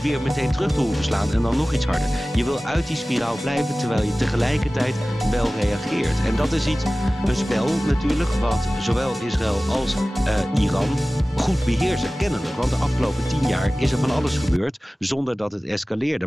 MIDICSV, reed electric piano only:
0, 0, Header, 1, 2, 480
1, 0, Start_track
1, 0, Tempo, 821918
1, 406, Time_signature, 4, 2, 24, 8
1, 8504, End_track
2, 0, Start_track
2, 0, Title_t, "Reed electric piano"
2, 0, Program_c, 0, 4
2, 0, Control_c, 0, 64, 127
2, 0, Note_on_c, 0, 50, 91
2, 0, Note_on_c, 0, 59, 87
2, 0, Note_on_c, 0, 69, 107
2, 130, Note_off_c, 0, 50, 0
2, 140, Note_off_c, 0, 59, 0
2, 148, Note_off_c, 0, 69, 0
2, 159, Note_on_c, 0, 50, 79
2, 166, Note_on_c, 0, 59, 77
2, 176, Note_on_c, 0, 71, 94
2, 376, Note_off_c, 0, 50, 0
2, 379, Note_off_c, 0, 59, 0
2, 384, Note_off_c, 0, 71, 0
2, 389, Note_on_c, 0, 50, 91
2, 407, Note_on_c, 0, 59, 85
2, 423, Note_on_c, 0, 69, 106
2, 2051, Note_off_c, 0, 50, 0
2, 2060, Note_off_c, 0, 59, 0
2, 2068, Note_off_c, 0, 69, 0
2, 2075, Note_on_c, 0, 50, 83
2, 2083, Note_on_c, 0, 59, 78
2, 2090, Note_on_c, 0, 71, 86
2, 2294, Note_off_c, 0, 50, 0
2, 2298, Note_off_c, 0, 59, 0
2, 2301, Note_off_c, 0, 71, 0
2, 2307, Note_on_c, 0, 55, 89
2, 2327, Note_on_c, 0, 60, 83
2, 2335, Control_c, 0, 64, 0
2, 2344, Note_on_c, 0, 69, 101
2, 2437, Control_c, 0, 64, 127
2, 3970, Note_off_c, 0, 55, 0
2, 3980, Note_off_c, 0, 60, 0
2, 3988, Note_off_c, 0, 69, 0
2, 3995, Note_on_c, 0, 55, 85
2, 4006, Note_on_c, 0, 60, 72
2, 4011, Note_on_c, 0, 83, 88
2, 4214, Note_off_c, 0, 55, 0
2, 4219, Note_off_c, 0, 60, 0
2, 4222, Note_off_c, 0, 83, 0
2, 4228, Note_on_c, 0, 55, 96
2, 4245, Note_on_c, 0, 60, 83
2, 4261, Note_on_c, 0, 69, 100
2, 5415, Note_off_c, 0, 55, 0
2, 5423, Note_off_c, 0, 60, 0
2, 5431, Note_off_c, 0, 69, 0
2, 5444, Note_on_c, 0, 55, 73
2, 5452, Note_on_c, 0, 60, 71
2, 5461, Note_on_c, 0, 69, 81
2, 5783, Note_off_c, 0, 55, 0
2, 5787, Note_off_c, 0, 60, 0
2, 5791, Note_off_c, 0, 69, 0
2, 5807, Note_on_c, 0, 55, 75
2, 5816, Note_on_c, 0, 60, 71
2, 5825, Note_on_c, 0, 83, 82
2, 6135, Note_off_c, 0, 55, 0
2, 6140, Note_off_c, 0, 60, 0
2, 6144, Note_off_c, 0, 83, 0
2, 6149, Note_on_c, 0, 50, 95
2, 6168, Note_on_c, 0, 59, 83
2, 6172, Control_c, 0, 64, 0
2, 6186, Note_on_c, 0, 69, 103
2, 6267, Control_c, 0, 64, 127
2, 7811, Note_off_c, 0, 50, 0
2, 7820, Note_off_c, 0, 59, 0
2, 7829, Note_off_c, 0, 69, 0
2, 7843, Note_on_c, 0, 50, 83
2, 7848, Note_on_c, 0, 59, 80
2, 7858, Note_on_c, 0, 71, 86
2, 8058, Note_off_c, 0, 50, 0
2, 8060, Note_off_c, 0, 59, 0
2, 8065, Note_off_c, 0, 71, 0
2, 8076, Note_on_c, 0, 50, 95
2, 8094, Note_on_c, 0, 59, 86
2, 8113, Note_on_c, 0, 69, 102
2, 8504, Note_off_c, 0, 50, 0
2, 8504, Note_off_c, 0, 59, 0
2, 8504, Note_off_c, 0, 69, 0
2, 8504, End_track
0, 0, End_of_file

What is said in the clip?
weer meteen terug te hoeven slaan en dan nog iets harder. Je wil uit die spiraal blijven terwijl je tegelijkertijd wel reageert. En dat is iets, een spel natuurlijk, wat zowel Israël als uh, Iran goed beheersen, kennelijk. Want de afgelopen tien jaar is er van alles gebeurd zonder dat het escaleerde.